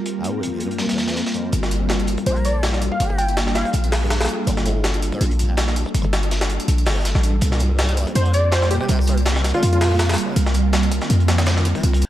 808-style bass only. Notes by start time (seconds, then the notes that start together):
1.53 G1
2.26 A#1
3.00 G1
3.74 A#1
4.47 G1
5.21 A#1
5.94 G1
6.68 A#1
6.87 G1
7.15 A1
7.42 C2
8.15 F2
8.89 C2
9.63 F2
10.36 C2
11.10 F2
11.84 C2